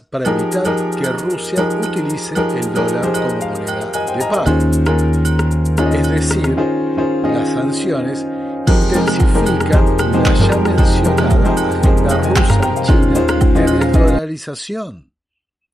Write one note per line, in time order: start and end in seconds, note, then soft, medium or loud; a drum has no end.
0.25 0.57 F3 medium
0.25 0.57 D#4 medium
0.25 0.58 G4 medium
0.25 0.58 G#4 medium
0.25 0.58 A#4 medium
0.25 high agogo medium
0.25 shaker medium
0.39 shaker soft
0.52 shaker loud
0.65 1.39 F3 medium
0.65 1.39 D#4 medium
0.65 1.39 G4 medium
0.65 1.39 G#4 medium
0.65 1.40 A#4 medium
0.65 high agogo medium
0.65 shaker medium
0.77 shaker medium
0.92 shaker soft
1.04 high agogo medium
1.04 shaker medium
1.18 shaker medium
1.30 shaker medium
1.44 shaker medium
1.56 2.21 F3 medium
1.56 2.21 D#4 medium
1.56 2.21 G4 medium
1.56 2.21 G#4 medium
1.56 2.21 A#4 medium
1.56 high agogo medium
1.56 shaker medium
1.70 shaker soft
1.83 high agogo medium
1.83 shaker medium
1.96 shaker medium
2.10 shaker medium
2.23 shaker medium
2.35 2.68 F3 medium
2.35 2.68 D#4 medium
2.35 2.68 G4 medium
2.35 2.68 G#4 medium
2.35 2.68 A#4 medium
2.35 high agogo medium
2.35 shaker medium
2.49 shaker medium
2.62 shaker loud
2.75 2.97 F3 medium
2.75 2.97 D#4 medium
2.75 2.97 G4 medium
2.75 2.97 G#4 medium
2.75 2.97 A#4 medium
2.75 high agogo medium
2.75 shaker medium
2.88 shaker medium
3.02 3.86 F3 medium
3.02 3.87 D#4 medium
3.02 3.87 G4 medium
3.02 3.87 G#4 medium
3.02 3.87 C5 medium
3.02 shaker soft
3.14 3.40 D#5 medium
3.14 high agogo medium
3.14 shaker medium
3.29 shaker medium
3.41 3.66 F5 medium
3.41 shaker medium
3.55 shaker medium
3.67 3.92 G5 medium
3.67 high agogo medium
3.67 shaker medium
3.81 shaker medium
3.94 4.08 A#4 medium
3.94 4.07 D#5 medium
3.94 4.19 G#5 medium
3.94 high agogo medium
3.94 shaker medium
4.07 4.20 C5 medium
4.07 4.20 G5 medium
4.07 shaker medium
4.20 4.33 D#5 medium
4.20 4.34 G#5 medium
4.20 4.45 A#5 medium
4.20 shaker medium
4.34 4.60 A#4 medium
4.34 4.59 D#5 medium
4.34 shaker medium
4.46 6.53 D#2 medium
4.46 4.78 D#3 medium
4.46 4.78 C#4 medium
4.46 4.79 F4 medium
4.46 4.79 G#4 medium
4.46 4.79 C5 medium
4.46 high agogo medium
4.46 shaker medium
4.60 shaker medium
4.73 shaker medium
4.86 5.60 D#3 medium
4.86 5.60 C#4 medium
4.86 5.60 F4 medium
4.86 5.60 G#4 medium
4.86 5.61 A#4 medium
4.86 cross-stick medium
4.86 high agogo medium
4.86 shaker medium
4.99 shaker medium
5.13 shaker soft
5.25 high agogo medium
5.25 shaker medium
5.39 cross-stick medium
5.39 shaker medium
5.51 shaker medium
5.65 shaker medium
5.77 6.42 D#3 medium
5.77 6.42 C#4 medium
5.77 6.42 F4 medium
5.77 6.42 G#4 medium
5.77 5.85 C#5 medium
5.77 cross-stick medium
5.77 high agogo medium
5.77 shaker medium
5.86 6.45 D#5 medium
5.91 shaker medium
6.04 high agogo medium
6.04 shaker medium
6.17 shaker medium
6.31 cross-stick medium
6.31 shaker medium
6.44 cross-stick medium
6.44 shaker medium
6.57 6.89 D#3 medium
6.57 6.89 C#4 medium
6.57 6.89 F4 medium
6.57 6.89 G#4 medium
6.57 6.89 C5 medium
6.97 7.18 D#3 medium
6.97 7.18 C#4 medium
6.97 7.18 F4 medium
6.97 7.18 G#4 medium
6.97 7.19 C5 medium
7.23 8.07 D#3 medium
7.23 8.08 C#4 medium
7.23 8.08 F4 medium
7.23 8.08 G#4 medium
7.23 8.08 D#5 medium
8.67 12.85 F2 medium
8.67 12.85 C3 medium
8.67 8.89 F3 medium
8.67 12.85 G#3 medium
8.67 8.89 C4 medium
8.67 12.85 D#4 medium
8.67 8.89 D#4 medium
8.67 8.89 G4 medium
8.67 8.89 G#4 medium
8.67 12.85 A#4 medium
8.67 8.90 A#4 medium
8.67 12.84 G5 medium
8.67 kick loud
8.67 crash medium
8.67 high agogo medium
8.67 shaker medium
8.81 shaker medium
8.94 9.26 F3 medium
8.94 9.26 C4 medium
8.94 9.26 D#4 medium
8.94 9.26 G4 medium
8.94 9.26 G#4 medium
8.94 9.26 A#4 medium
8.94 shaker loud
9.07 cross-stick loud
9.07 high agogo medium
9.07 shaker medium
9.20 kick medium
9.20 low woodblock medium
9.20 shaker medium
9.34 9.65 F3 medium
9.34 9.65 C4 medium
9.34 9.66 D#4 medium
9.34 9.66 G4 medium
9.34 9.66 G#4 medium
9.34 9.66 A#4 medium
9.34 shaker soft
9.46 high agogo medium
9.46 shaker medium
9.60 cross-stick medium
9.60 shaker medium
9.73 10.05 F3 medium
9.73 10.05 C4 medium
9.73 10.05 D#4 medium
9.73 10.05 G4 medium
9.73 10.05 G#4 medium
9.73 10.05 C5 medium
9.73 kick loud
9.73 shaker medium
9.87 shaker medium
9.99 cross-stick medium
9.99 high agogo medium
9.99 shaker medium
10.13 10.34 F3 medium
10.13 10.34 C4 medium
10.13 10.34 D#4 medium
10.13 10.34 G4 medium
10.13 10.34 G#4 medium
10.13 10.34 C5 medium
10.13 shaker soft
10.25 kick medium
10.25 clap medium
10.25 high agogo medium
10.25 low woodblock medium
10.25 shaker medium
10.39 10.71 F3 medium
10.39 10.71 C4 medium
10.39 10.71 D#4 medium
10.39 10.71 G4 medium
10.39 10.71 G#4 medium
10.39 10.71 A#4 loud
10.39 mid tom medium
10.39 shaker medium
10.52 cross-stick medium
10.52 shaker medium
10.65 cross-stick medium
10.65 shaker medium
10.78 10.99 F3 medium
10.78 11.00 C4 medium
10.78 11.00 D#4 medium
10.78 11.00 G4 medium
10.78 11.00 G#4 medium
10.78 11.00 C5 medium
10.78 kick loud
10.78 high agogo medium
10.78 shaker medium
10.92 shaker medium
11.04 11.36 F3 medium
11.04 11.37 C4 medium
11.04 11.37 D#4 medium
11.04 11.37 G4 medium
11.04 11.37 G#4 medium
11.04 11.37 A#4 medium
11.04 shaker loud
11.18 cross-stick loud
11.18 high agogo medium
11.18 shaker medium
11.30 kick medium
11.30 low woodblock medium
11.30 shaker medium
11.45 11.76 F3 medium
11.45 11.76 C4 medium
11.45 11.76 D#4 medium
11.45 11.76 G4 medium
11.45 11.76 G#4 medium
11.45 11.76 C5 medium
11.45 shaker soft
11.57 high agogo medium
11.57 shaker loud
11.71 shaker medium
11.83 12.15 F3 medium
11.83 12.15 C4 medium
11.83 12.15 D#4 medium
11.83 12.16 G4 medium
11.83 12.16 G#4 medium
11.83 12.10 C5 medium
11.83 kick loud
11.83 shaker medium
11.97 shaker medium
12.09 12.23 C5 soft
12.09 12.24 D#5 medium
12.09 12.23 F5 medium
12.09 high agogo medium
12.09 shaker medium
12.23 12.49 D#5 medium
12.23 12.49 G#5 medium
12.23 shaker medium
12.36 12.61 G5 medium
12.36 kick medium
12.36 clap medium
12.36 high agogo medium
12.36 low woodblock medium
12.36 shaker medium
12.49 12.63 F5 medium
12.49 12.62 A#5 medium
12.49 cross-stick medium
12.49 mid tom medium
12.49 shaker medium
12.63 12.76 C5 medium
12.63 12.76 G5 medium
12.63 12.87 A#5 medium
12.63 cross-stick medium
12.63 shaker medium
12.76 12.88 C5 medium
12.76 13.01 F5 medium
12.76 shaker medium
12.88 14.19 D#2 medium
12.88 14.19 A#2 medium
12.88 13.10 D#3 medium
12.88 14.19 G#3 medium
12.88 14.19 C#4 medium
12.88 13.10 C#4 medium
12.88 13.10 F4 medium
12.88 13.10 G#4 medium
12.88 14.19 C5 medium
12.88 13.10 C5 medium
12.88 14.19 F5 medium
12.88 kick loud
12.88 high agogo medium
12.88 shaker medium
13.02 shaker medium
13.15 13.47 D#3 medium
13.15 13.47 C#4 medium
13.15 13.47 F4 medium
13.15 13.47 G#4 medium
13.15 13.47 C5 loud
13.15 shaker loud
13.28 cross-stick loud
13.28 high agogo medium
13.28 shaker medium
13.41 kick medium
13.41 low woodblock medium
13.41 shaker medium
13.55 13.86 D#3 medium
13.55 13.86 C#4 medium
13.55 13.87 F4 medium
13.55 13.87 G#4 medium
13.55 13.87 D#5 medium
13.55 shaker soft
13.67 high agogo medium
13.67 shaker medium
13.81 cross-stick medium
13.81 shaker medium
13.93 14.19 D#3 medium
13.93 14.19 C#4 medium
13.93 14.19 F4 medium
13.93 14.19 G#4 medium
13.93 14.19 D#5 medium
13.93 kick loud
13.93 shaker medium
14.08 shaker medium